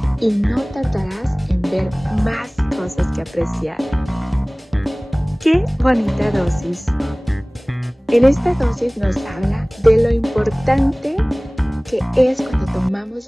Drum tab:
HH |x-x-x-xxx-x-x-o-|x-x-x-xxx-x-x-o-|x-x-x-xxx-x-----|x-x-x-x-x-x-x-o-|
SD |-o--o-------o---|-o--o-------o---|-o--o-------oooo|-o--o-------o---|
BD |o--o--o--o-o----|o--o--o------o--|o--o--o--o-o----|o--o--o------o--|

HH |x-x-x-x-xxx-x-o-|x-x-x-xxxxx-x-o-|
SD |-o--o-------o---|-o--o------oo---|
BD |o--o--o--o-o----|o--o--o------o--|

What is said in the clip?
y no tardarás en ver más cosas que apreciar. ¡Qué bonita dosis! En esta dosis nos habla de lo importante que es cuando tomamos